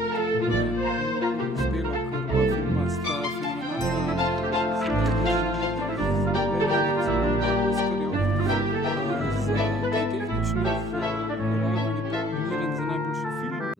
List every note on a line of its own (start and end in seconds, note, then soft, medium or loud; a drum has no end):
0.00 2.24 F3 medium
0.00 0.48 A3 medium
0.00 0.46 C4 soft
0.00 0.41 F4 soft
0.00 1.56 F4 medium
0.00 0.51 A4 soft
0.00 0.15 A#4 medium
0.14 0.42 A4 medium
0.14 0.43 F5 medium
0.14 0.42 A5 medium
0.33 1.51 A#2 medium
0.38 1.54 A#3 soft
0.38 0.51 F4 medium
0.42 1.49 F4 soft
0.47 1.58 A#4 soft
0.47 0.58 D5 medium
0.51 0.80 A#1 medium
0.51 0.79 A#2 medium
0.51 1.59 A#3 medium
0.76 1.21 C5 medium
0.86 1.14 F5 medium
0.86 1.13 A#5 medium
1.22 1.29 F4 medium
1.22 1.50 F5 medium
1.22 1.49 A#5 medium
1.39 2.12 C3 soft
1.39 1.47 G4 medium
1.45 2.26 A3 soft
1.50 2.28 F4 soft
1.57 1.87 C2 medium
1.57 1.87 C3 medium
1.57 2.14 A3 medium
1.57 2.14 F4 medium
1.57 1.65 C5 medium
1.84 1.88 A#4 medium
1.94 2.01 A4 medium
1.94 2.21 F5 medium
1.94 2.22 A5 medium
2.13 2.61 C3 soft
2.13 2.20 F4 medium
2.18 2.64 A#3 soft
2.22 2.66 D4 soft
2.27 2.61 C2 medium
2.27 2.68 E4 soft
2.27 2.49 A4 medium
2.27 2.59 D5 soft
2.27 2.58 E5 soft
2.31 2.61 C3 medium
2.31 2.69 A#3 soft
2.31 2.68 E4 soft
2.31 2.59 A#5 soft
2.50 3.80 F3 soft
2.50 2.69 G4 medium
2.56 3.98 A3 soft
2.61 4.17 C4 soft
2.65 2.98 F1 soft
2.65 2.98 F2 medium
2.65 3.62 A3 soft
2.65 4.34 F4 soft
2.65 3.62 F4 soft
2.69 3.60 F4 medium
3.05 3.34 F5 soft
3.05 3.13 D6 medium
3.24 3.32 C6 soft
3.43 3.71 F5 soft
3.43 3.51 A5 soft
3.61 3.65 C4 soft
3.61 3.66 C5 soft
3.61 3.80 G5 soft
3.71 3.75 D4 soft
3.71 3.75 D5 soft
3.80 4.11 F1 medium
3.80 4.11 F2 medium
3.80 5.07 F3 medium
3.80 5.93 A3 medium
3.80 5.94 A3 medium
3.80 4.07 C4 medium
3.80 5.94 F4 medium
3.80 5.93 C5 medium
3.80 3.93 C5 medium
3.80 5.93 A5 medium
3.80 triangle soft
3.99 5.25 A3 soft
4.07 4.11 E4 medium
4.07 4.12 E5 medium
4.16 5.43 C4 soft
4.16 4.43 F4 medium
4.16 4.27 C5 soft
4.16 4.29 F5 medium
4.16 4.27 F5 soft
4.16 4.26 A5 soft
4.35 4.71 F4 soft
4.43 4.47 G4 medium
4.43 4.49 G5 medium
4.52 4.60 F4 medium
4.52 5.99 A4 soft
4.52 4.63 C5 soft
4.52 4.62 F5 soft
4.52 4.80 F5 medium
4.52 4.62 A5 soft
4.72 5.62 F4 soft
4.80 4.89 E4 medium
4.80 4.85 E5 medium
4.88 5.19 A1 medium
4.88 5.99 A2 medium
4.88 5.20 A2 medium
4.88 5.07 D4 medium
4.88 5.10 D5 medium
5.06 5.99 F3 soft
5.06 5.25 C4 medium
5.06 5.25 C5 medium
5.24 5.99 A3 soft
5.24 5.60 F4 medium
5.24 5.35 C5 medium
5.24 5.60 F5 medium
5.24 5.34 F5 soft
5.44 5.80 C4 soft
5.62 5.99 F4 soft
5.62 5.70 C5 soft
5.62 5.70 F5 soft
5.79 5.99 C4 soft
5.79 5.82 D4 medium
5.79 5.84 D5 medium
5.89 5.92 E4 medium
5.89 5.97 E5 medium
5.97 6.28 G1 medium
5.97 6.28 G2 medium
5.97 7.08 G2 medium
5.97 8.09 G3 medium
5.97 8.09 A#3 medium
5.97 6.06 D4 medium
5.97 8.09 G4 medium
5.97 6.09 D5 medium
5.97 8.09 D5 medium
5.97 8.10 A#5 medium
6.17 7.08 D3 soft
6.26 6.29 F4 medium
6.26 6.30 F5 medium
6.34 7.41 A#3 soft
6.34 6.42 G4 medium
6.34 6.43 A#4 medium
6.34 6.42 D5 medium
6.34 6.43 G5 soft
6.34 6.47 G5 medium
6.52 6.88 D4 soft
6.61 6.64 A4 medium
6.61 6.66 A5 medium
6.69 6.96 G4 medium
6.69 7.77 G4 soft
6.69 6.77 A#4 soft
6.69 6.77 D5 soft
6.69 6.82 G5 medium
6.69 6.79 G5 soft
6.89 7.60 D4 soft
6.96 7.05 F4 medium
6.96 7.09 F5 medium
7.06 7.36 A#1 medium
7.06 7.36 A#2 medium
7.06 8.15 A#2 medium
7.06 7.23 E4 medium
7.06 7.24 E5 medium
7.23 9.23 G3 soft
7.23 7.41 D4 medium
7.23 7.32 D5 medium
7.41 8.49 A#3 soft
7.41 7.76 G4 medium
7.41 7.52 A#4 medium
7.41 7.51 D5 medium
7.41 7.49 G5 soft
7.41 7.76 G5 medium
7.61 7.95 D4 soft
7.77 9.23 G4 soft
7.77 7.86 A#4 medium
7.77 7.86 D5 medium
7.77 7.85 G5 soft
7.96 10.30 D4 soft
8.13 8.43 G1 medium
8.13 8.43 G2 medium
8.13 9.22 G2 medium
8.13 9.19 A#3 medium
8.13 8.21 D4 medium
8.13 10.25 E4 medium
8.13 8.42 D5 medium
8.32 9.22 D3 soft
8.39 8.48 F4 medium
8.39 8.48 F5 medium
8.48 8.62 E3 soft
8.48 9.23 A#3 soft
8.48 8.75 G4 medium
8.48 8.58 A#4 soft
8.48 8.61 E5 medium
8.48 8.58 E5 soft
8.48 8.57 G5 medium
8.48 8.61 G5 medium
8.48 8.56 A#5 soft
8.69 9.03 E4 soft
8.75 8.84 A4 medium
8.75 8.80 A5 medium
8.83 8.98 E3 soft
8.83 9.11 G4 medium
8.83 9.22 A#4 soft
8.83 8.94 A#4 soft
8.83 8.97 E5 soft
8.83 8.93 E5 soft
8.83 8.97 G5 medium
8.83 8.93 G5 soft
8.83 8.91 A#5 soft
9.04 9.75 E4 soft
9.11 9.20 F4 medium
9.11 9.15 F5 medium
9.20 9.50 G#1 medium
9.20 9.50 G#2 medium
9.20 10.30 G#2 medium
9.20 10.28 B3 soft
9.20 9.47 E4 medium
9.20 9.33 E5 medium
9.40 10.31 G#3 soft
9.47 9.51 G#4 medium
9.47 9.59 G#5 soft
9.55 9.70 E3 soft
9.55 10.30 B3 soft
9.55 9.63 A4 medium
9.55 9.65 B4 soft
9.55 9.65 D5 soft
9.55 9.69 E5 soft
9.55 9.66 E5 soft
9.55 9.84 A5 medium
9.55 9.64 B5 soft
9.76 10.11 E4 soft
9.83 9.87 B4 medium
9.83 9.93 B5 soft
9.91 10.06 E3 soft
9.91 9.99 A4 medium
9.91 10.01 B4 soft
9.91 10.01 D5 soft
9.91 10.31 D5 soft
9.91 10.04 E5 soft
9.91 10.02 E5 soft
9.91 10.06 A5 medium
9.91 9.98 B5 soft
10.12 10.83 E4 soft
10.19 10.28 G#4 medium
10.19 10.24 G#5 medium
10.27 10.59 A1 medium
10.27 10.59 A2 soft
10.27 11.38 A2 soft
10.27 12.31 A3 medium
10.27 10.35 E4 medium
10.27 12.28 E4 soft
10.27 10.56 E5 medium
10.48 11.57 E3 soft
10.56 10.64 F4 medium
10.56 10.60 F5 soft
10.64 10.78 E3 soft
10.64 11.75 A3 soft
10.64 10.73 G4 medium
10.64 10.73 A4 soft
10.64 10.73 C#5 soft
10.64 10.77 E5 soft
10.64 10.73 E5 soft
10.64 10.77 G5 medium
10.64 10.72 A5 soft
10.84 11.20 E4 soft
10.92 11.01 F4 medium
10.92 10.97 F5 soft
11.01 11.15 E3 soft
11.01 11.29 E4 medium
11.01 11.10 A4 soft
11.01 11.10 C#5 soft
11.01 11.28 E5 soft
11.01 11.15 E5 soft
11.01 11.11 E5 soft
11.01 11.08 A5 soft
11.21 11.94 E4 soft
11.28 11.32 D4 soft
11.28 11.34 D5 soft
11.38 11.69 A1 soft
11.38 11.70 A2 soft
11.38 12.52 A2 soft
11.38 12.12 C#4 soft
11.38 12.12 C#5 soft
11.58 12.53 E3 soft
11.76 11.89 E3 soft
11.76 11.84 E4 soft
11.76 11.89 E5 soft
11.76 11.84 E5 soft
11.76 11.83 A5 soft
11.95 12.31 E4 soft
12.03 12.13 G4 soft
12.13 12.27 E3 soft
12.13 12.21 F4 soft
12.13 12.41 A4 soft
12.13 12.21 E5 soft
12.13 12.52 E5 soft
12.13 12.27 E5 soft
12.13 12.21 A5 soft
12.32 13.52 D3 soft
12.32 12.52 E4 soft
12.32 12.50 G4 medium
12.37 13.46 A3 soft
12.42 13.57 F4 soft
12.42 12.51 A#4 soft
12.46 13.59 D5 soft
12.50 12.81 D3 medium
12.50 13.74 A3 soft
12.50 13.56 F4 soft
12.50 12.80 C5 medium
12.79 13.26 A#4 medium
12.87 13.01 F4 soft
12.87 12.94 A5 soft
13.23 13.36 F4 soft
13.23 13.51 A4 medium
13.23 13.31 A5 soft
13.43 13.74 E3 soft
13.47 13.74 A3 soft
13.51 13.74 E4 soft
13.51 13.60 F4 medium
13.56 13.74 E3 medium
13.56 13.74 C#5 soft
13.60 13.74 C#4 soft
13.60 13.74 G4 medium